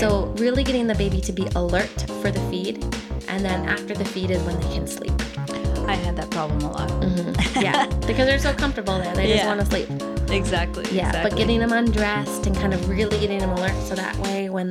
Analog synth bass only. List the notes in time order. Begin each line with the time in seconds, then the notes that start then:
0.10 G#1
0.55 C2
0.84 D#2
0.94 D#2
1.23 G#2
1.40 G#2
1.68 G#1
1.79 C2
1.97 C2
2.25 B1
2.36 A#1
2.82 A#1
2.93 C2
3.10 C2
3.39 A#1
3.49 D#2
3.95 F2
4.23 G2
4.34 D#2
4.52 D2
4.62 C#2
5.08 C#2
5.19 C#3
5.37 C#3
5.65 C#2
5.76 G#1
6.50 G#2
6.79 D2
6.89 C#2
7.35 C#2
7.46 C#3
7.63 C#3
7.91 C#2
8.02 G#1
8.31 A#1
8.59 G#1
8.87 D2
9.15 C#2
9.61 C#2
9.72 C#3
9.89 C#3
10.17 C#2
10.28 G#1
11.03 G#2
11.31 D2
11.41 C#2
11.87 C#2
11.98 C#3
12.15 C#3
12.43 C#2
12.54 D#2
12.83 F2
13.12 D#2
13.39 A1
13.68 G#1
14.14 G#1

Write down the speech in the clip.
So really getting the baby to be alert for the feed, and then after the feed is when they can sleep. I had that problem a lot. Yeah, because they're so comfortable there, they just Yeah. want to sleep. Exactly. Yeah, exactly. but getting them undressed and kind of really getting them alert so that way when